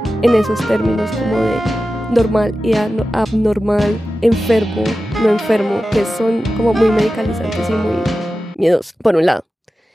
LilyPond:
<<
  \new Staff \with { instrumentName = "Clean electric guitar" } { \time 4/4 \key f \minor \tempo 4 = 112 <f aes ees' g'>16 r8 <aes ees' g'>16 r8 <f aes ees' g'>16 r16 <bes des' aes' c''>16 r8. <bes des' aes' c''>16 r16 <bes des' aes' c''>16 r16 | <c bes dis' e'>16 r8 <bes dis' e'>16 r8 <c bes dis' e'>16 r4 r16 <c bes dis' e'>16 r16 <c bes dis' e'>16 r16 | <f aes ees' g'>16 r8 <aes ees' g'>16 r8 <f aes ees' g'>16 r4 r16 <f aes ees' g'>16 r16 <f aes ees' g'>16 r16 | <f aes ees' g'>16 r8 <aes ees' g'>16 r8 <f aes ees' g'>16 r4 r16 <f aes ees' g'>16 r16 <f aes ees' g'>16 r16 | }
  \new Staff \with { instrumentName = "Tenor saxophone" } { \time 4/4 \key f \minor \tuplet 3/2 { r8 ees''8 c''8 bes'8 ees'8 ees'8 c'8 f'4~ } f'4 | r1 | r4. aes'16 f'16 ees'16 c'16 bes16 aes16 f8 r8 | r8 aes'16 f'16 ees'16 c'16 bes16 aes16 f16 ees16 f4 r8 | }
  \new Staff \with { instrumentName = "Reed electric piano" } { \time 4/4 \key f \minor <aes ees' g'>2 <aes c' des'>2 | <e bes dis'>1 | <g aes ees'>1 | <g aes ees'>1 | }
  \new Staff \with { instrumentName = "Fingered electric bass" } { \clef bass \time 4/4 \key f \minor f,,4. f,8 bes,,4 bes,,4 | c,4~ c,16 r16 c,8 c,4 e,4 | f,4. f4. f,4 | c,4~ c,16 r16 f,8 f,4 f4 | }
  \new DrumStaff \with { instrumentName = "Drums" } \drummode { \time 4/4 <hh bd>4 <hh sn>8 bd8 hh4 <hh bd sn>4 | <hh bd>4 <hh sn>8 bd8 hh4 <hh bd sn>4 | <cymc bd>4 <rb sn>8 <bd sn>8 rb4 <bd rb sn>4 | <bd rb>4 <rb sn>8 bd8 rb4 <bd rb sn>16 sn8. | }
>>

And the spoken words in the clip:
en esos términos como de normal y abnormal, enfermo, no enfermo, que son como muy medicalizantes y muy miedosos, por un lado.